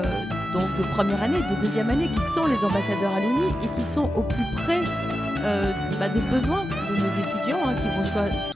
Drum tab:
HH |x-x-x-xxx-x-x-xx|x-x-x-xxx-xx----|x-x-x-xxx-x-x-xx|x-x-x-xxx-xxx-xx|
SD |----o-------o---|----o------oo---|----o-------o---|----o------oo---|
T2 |----------------|--------------o-|----------------|----------------|
FT |----------------|---------------o|----------------|----------------|
BD |o---------o---o-|o---------o-----|o---------o---o-|o---------o---o-|